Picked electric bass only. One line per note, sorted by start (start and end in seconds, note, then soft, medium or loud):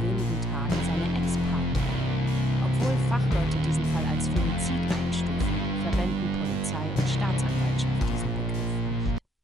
0.00 0.66 A#1 medium
0.69 1.70 F1 loud
1.75 3.27 C1 loud
3.31 4.32 D#1 medium
4.36 5.36 F1 loud
5.40 6.93 G1 loud
6.95 7.96 C1 loud
8.02 9.18 A#1 medium